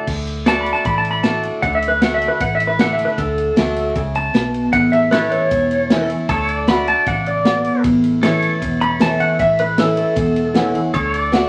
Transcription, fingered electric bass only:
0, 0, Header, 1, 2, 480
1, 0, Start_track
1, 0, Key_signature, 2, "major"
1, 0, Tempo, 388098
1, 93, Time_signature, 4, 2, 24, 8
1, 14200, End_track
2, 0, Start_track
2, 0, Title_t, "Fingered electric bass"
2, 0, Program_c, 0, 33
2, 92, Note_on_c, 0, 38, 91
2, 874, Note_off_c, 0, 38, 0
2, 1048, Note_on_c, 0, 33, 80
2, 1832, Note_off_c, 0, 33, 0
2, 2012, Note_on_c, 0, 38, 99
2, 2795, Note_off_c, 0, 38, 0
2, 2977, Note_on_c, 0, 33, 83
2, 3758, Note_off_c, 0, 33, 0
2, 3931, Note_on_c, 0, 38, 89
2, 4324, Note_off_c, 0, 38, 0
2, 4420, Note_on_c, 0, 38, 90
2, 4826, Note_off_c, 0, 38, 0
2, 4891, Note_on_c, 0, 37, 79
2, 5301, Note_off_c, 0, 37, 0
2, 5377, Note_on_c, 0, 35, 88
2, 5785, Note_off_c, 0, 35, 0
2, 5855, Note_on_c, 0, 33, 88
2, 6637, Note_off_c, 0, 33, 0
2, 6820, Note_on_c, 0, 28, 88
2, 7600, Note_off_c, 0, 28, 0
2, 7779, Note_on_c, 0, 38, 98
2, 8559, Note_off_c, 0, 38, 0
2, 8741, Note_on_c, 0, 33, 86
2, 9520, Note_off_c, 0, 33, 0
2, 9700, Note_on_c, 0, 33, 93
2, 10479, Note_off_c, 0, 33, 0
2, 10657, Note_on_c, 0, 28, 88
2, 11436, Note_off_c, 0, 28, 0
2, 11618, Note_on_c, 0, 33, 102
2, 12397, Note_off_c, 0, 33, 0
2, 12573, Note_on_c, 0, 28, 91
2, 13353, Note_off_c, 0, 28, 0
2, 13526, Note_on_c, 0, 38, 113
2, 14200, Note_off_c, 0, 38, 0
2, 14200, End_track
0, 0, End_of_file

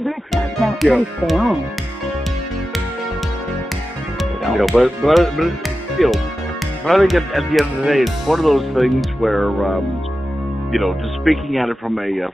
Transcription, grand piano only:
0, 0, Header, 1, 2, 480
1, 0, Start_track
1, 0, Key_signature, -5, "major"
1, 0, Tempo, 483871
1, 327, Time_signature, 4, 2, 24, 8
1, 12194, End_track
2, 0, Start_track
2, 0, Title_t, "Grand piano"
2, 0, Program_c, 0, 0
2, 314, Note_on_c, 0, 77, 104
2, 553, Note_on_c, 0, 75, 101
2, 568, Note_off_c, 0, 77, 0
2, 1241, Note_off_c, 0, 75, 0
2, 1272, Note_on_c, 0, 73, 86
2, 1975, Note_off_c, 0, 73, 0
2, 1990, Note_on_c, 0, 73, 101
2, 2710, Note_on_c, 0, 70, 85
2, 2740, Note_off_c, 0, 73, 0
2, 2938, Note_off_c, 0, 70, 0
2, 2953, Note_on_c, 0, 70, 93
2, 3880, Note_off_c, 0, 70, 0
2, 4153, Note_on_c, 0, 73, 95
2, 4391, Note_on_c, 0, 77, 105
2, 4407, Note_off_c, 0, 73, 0
2, 5098, Note_off_c, 0, 77, 0
2, 5113, Note_on_c, 0, 77, 98
2, 5592, Note_on_c, 0, 75, 96
2, 5615, Note_off_c, 0, 77, 0
2, 5648, Note_off_c, 0, 75, 0
2, 5832, Note_on_c, 0, 73, 93
2, 7240, Note_off_c, 0, 73, 0
2, 8005, Note_on_c, 0, 77, 88
2, 11327, Note_off_c, 0, 77, 0
2, 12194, End_track
0, 0, End_of_file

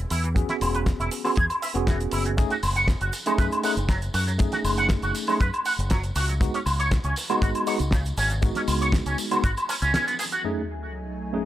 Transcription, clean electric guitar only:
0, 0, Header, 1, 2, 480
1, 0, Start_track
1, 0, Tempo, 504202
1, 344, Time_signature, 4, 2, 24, 8
1, 10902, End_track
2, 0, Start_track
2, 0, Title_t, "Clean electric guitar"
2, 0, Program_c, 0, 27
2, 103, Note_on_c, 0, 64, 75
2, 197, Note_off_c, 0, 64, 0
2, 229, Note_on_c, 0, 52, 74
2, 264, Note_off_c, 0, 52, 0
2, 468, Note_on_c, 0, 64, 97
2, 503, Note_off_c, 0, 64, 0
2, 709, Note_on_c, 0, 71, 76
2, 743, Note_off_c, 0, 71, 0
2, 950, Note_on_c, 0, 64, 74
2, 1036, Note_off_c, 0, 64, 0
2, 1190, Note_on_c, 0, 52, 74
2, 1224, Note_off_c, 0, 52, 0
2, 1304, Note_on_c, 0, 68, 76
2, 1367, Note_off_c, 0, 68, 0
2, 1544, Note_on_c, 0, 76, 76
2, 1606, Note_off_c, 0, 76, 0
2, 1784, Note_on_c, 0, 52, 83
2, 1878, Note_off_c, 0, 52, 0
2, 2023, Note_on_c, 0, 64, 74
2, 2118, Note_off_c, 0, 64, 0
2, 2149, Note_on_c, 0, 52, 72
2, 2183, Note_off_c, 0, 52, 0
2, 2388, Note_on_c, 0, 66, 95
2, 2423, Note_off_c, 0, 66, 0
2, 2628, Note_on_c, 0, 78, 97
2, 2715, Note_off_c, 0, 78, 0
2, 2869, Note_on_c, 0, 66, 75
2, 2955, Note_off_c, 0, 66, 0
2, 3109, Note_on_c, 0, 54, 71
2, 3144, Note_off_c, 0, 54, 0
2, 3223, Note_on_c, 0, 71, 77
2, 3286, Note_off_c, 0, 71, 0
2, 3463, Note_on_c, 0, 78, 73
2, 3526, Note_off_c, 0, 78, 0
2, 3703, Note_on_c, 0, 54, 82
2, 3797, Note_off_c, 0, 54, 0
2, 3942, Note_on_c, 0, 66, 74
2, 4037, Note_off_c, 0, 66, 0
2, 4068, Note_on_c, 0, 54, 75
2, 4103, Note_off_c, 0, 54, 0
2, 4308, Note_on_c, 0, 66, 97
2, 4343, Note_off_c, 0, 66, 0
2, 4549, Note_on_c, 0, 78, 101
2, 4635, Note_off_c, 0, 78, 0
2, 4790, Note_on_c, 0, 66, 71
2, 4876, Note_off_c, 0, 66, 0
2, 5029, Note_on_c, 0, 54, 72
2, 5064, Note_off_c, 0, 54, 0
2, 5143, Note_on_c, 0, 71, 80
2, 5206, Note_off_c, 0, 71, 0
2, 5385, Note_on_c, 0, 78, 76
2, 5447, Note_off_c, 0, 78, 0
2, 5624, Note_on_c, 0, 54, 87
2, 5718, Note_off_c, 0, 54, 0
2, 5863, Note_on_c, 0, 66, 73
2, 5958, Note_off_c, 0, 66, 0
2, 5987, Note_on_c, 0, 54, 75
2, 6023, Note_off_c, 0, 54, 0
2, 6228, Note_on_c, 0, 61, 101
2, 6263, Note_off_c, 0, 61, 0
2, 6467, Note_on_c, 0, 73, 104
2, 6554, Note_off_c, 0, 73, 0
2, 6708, Note_on_c, 0, 61, 73
2, 6795, Note_off_c, 0, 61, 0
2, 6947, Note_on_c, 0, 49, 75
2, 6983, Note_off_c, 0, 49, 0
2, 7063, Note_on_c, 0, 66, 80
2, 7126, Note_off_c, 0, 66, 0
2, 7303, Note_on_c, 0, 73, 78
2, 7366, Note_off_c, 0, 73, 0
2, 7544, Note_on_c, 0, 49, 83
2, 7638, Note_off_c, 0, 49, 0
2, 7783, Note_on_c, 0, 61, 75
2, 7877, Note_off_c, 0, 61, 0
2, 7909, Note_on_c, 0, 49, 78
2, 7943, Note_off_c, 0, 49, 0
2, 8149, Note_on_c, 0, 61, 98
2, 8184, Note_off_c, 0, 61, 0
2, 8390, Note_on_c, 0, 73, 101
2, 8476, Note_off_c, 0, 73, 0
2, 8629, Note_on_c, 0, 61, 72
2, 8715, Note_off_c, 0, 61, 0
2, 8870, Note_on_c, 0, 49, 72
2, 8904, Note_off_c, 0, 49, 0
2, 8984, Note_on_c, 0, 66, 79
2, 9046, Note_off_c, 0, 66, 0
2, 9224, Note_on_c, 0, 61, 103
2, 9262, Note_off_c, 0, 61, 0
2, 9348, Note_on_c, 0, 61, 94
2, 9435, Note_off_c, 0, 61, 0
2, 9463, Note_on_c, 0, 61, 101
2, 9557, Note_off_c, 0, 61, 0
2, 9589, Note_on_c, 0, 59, 100
2, 9646, Note_off_c, 0, 59, 0
2, 9704, Note_on_c, 0, 68, 73
2, 9742, Note_off_c, 0, 68, 0
2, 9828, Note_on_c, 0, 66, 101
2, 9915, Note_off_c, 0, 66, 0
2, 10902, End_track
0, 0, End_of_file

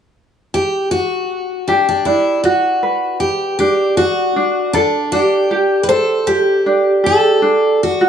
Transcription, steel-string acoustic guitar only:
0, 0, Header, 1, 2, 480
1, 0, Start_track
1, 0, Key_signature, 1, "major"
1, 0, Tempo, 765306
1, 1055, Time_signature, 4, 2, 24, 8
1, 5073, End_track
2, 0, Start_track
2, 0, Title_t, "Steel-string acoustic guitar"
2, 0, Program_c, 0, 25
2, 339, Note_on_c, 0, 67, 71
2, 569, Note_off_c, 0, 67, 0
2, 571, Note_on_c, 0, 66, 69
2, 1051, Note_on_c, 0, 62, 65
2, 1067, Note_off_c, 0, 66, 0
2, 1175, Note_off_c, 0, 62, 0
2, 1183, Note_on_c, 0, 62, 60
2, 1285, Note_off_c, 0, 62, 0
2, 1287, Note_on_c, 0, 64, 59
2, 1514, Note_off_c, 0, 64, 0
2, 1528, Note_on_c, 0, 66, 66
2, 2005, Note_off_c, 0, 66, 0
2, 2007, Note_on_c, 0, 67, 74
2, 2242, Note_off_c, 0, 67, 0
2, 2250, Note_on_c, 0, 67, 72
2, 2488, Note_off_c, 0, 67, 0
2, 2491, Note_on_c, 0, 66, 78
2, 2969, Note_on_c, 0, 62, 76
2, 2987, Note_off_c, 0, 66, 0
2, 3211, Note_on_c, 0, 67, 77
2, 3219, Note_off_c, 0, 62, 0
2, 3656, Note_off_c, 0, 67, 0
2, 3659, Note_on_c, 0, 71, 65
2, 3690, Note_off_c, 0, 71, 0
2, 3693, Note_on_c, 0, 69, 89
2, 3932, Note_on_c, 0, 67, 77
2, 3941, Note_off_c, 0, 69, 0
2, 4430, Note_on_c, 0, 69, 89
2, 4629, Note_off_c, 0, 67, 0
2, 4910, Note_off_c, 0, 69, 0
2, 4912, Note_on_c, 0, 66, 80
2, 5073, Note_off_c, 0, 66, 0
2, 5073, End_track
0, 0, End_of_file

